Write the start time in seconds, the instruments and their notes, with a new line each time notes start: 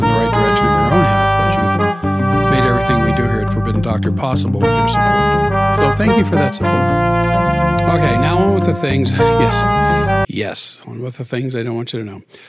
0.02 fingered electric bass A#1, clean electric guitar D3, horn section A#3 A#4
0.33 horn section G#3 G#4
0.46 clean electric guitar G3
0.61 fingered electric bass D2
0.74 clean electric guitar F3
0.89 fingered electric bass G#1, horn section G3 G4
1.18 clean electric guitar G3
1.46 clean electric guitar F3
1.61 fingered electric bass G2
1.75 clean electric guitar F3, horn section G#3 G#4
2.03 fingered electric bass G2, clean electric guitar D3, horn section G3 G4
2.19 clean electric guitar C3
2.32 fingered electric bass A#1, clean electric guitar D3
2.77 clean electric guitar G3
2.89 fingered electric bass D2
3.04 clean electric guitar F3
3.18 fingered electric bass G#1
3.48 clean electric guitar G3
3.76 clean electric guitar F3
3.90 fingered electric bass G2
4.05 clean electric guitar F3
4.33 fingered electric bass G2, clean electric guitar D3
4.48 clean electric guitar C3
4.62 fingered electric bass A#1, clean electric guitar D3, horn section A#3 A#4
4.94 horn section G#3 G#4
5.06 clean electric guitar G3
5.19 fingered electric bass D2
5.34 clean electric guitar F3
5.47 fingered electric bass G#1, horn section G3 G4
5.76 horn section G#3 G#4, muted clean electric guitar stroke
6.04 clean electric guitar F3, horn section A#3 A#4
6.19 fingered electric bass G2
6.33 horn section G3 G4, clean electric guitar G#3
6.60 fingered electric bass G2, clean electric guitar D3, horn section F3 F4
6.77 clean electric guitar C3
6.90 fingered electric bass A#1, clean electric guitar D3
7.34 clean electric guitar G3
7.46 fingered electric bass D2
7.62 clean electric guitar F3
7.76 fingered electric bass G#1
8.05 clean electric guitar G3
8.34 clean electric guitar F3
8.47 fingered electric bass G2
8.62 clean electric guitar F3
8.90 fingered electric bass G2, clean electric guitar D3
9.06 clean electric guitar C3
9.19 fingered electric bass A#1, clean electric guitar D3, horn section A#3 A#4
9.50 horn section G#3 G#4
9.62 clean electric guitar G3
9.76 fingered electric bass D2
9.90 clean electric guitar F3
10.03 fingered electric bass G#1, horn section G3 G4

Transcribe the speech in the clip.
in the right direction of your own health, but you've made everything we do here at Forbidden Doctor possible with your support. So, thank you for that support. Okay, now on with the things. Yes, yes, on with the things I don't want you to know.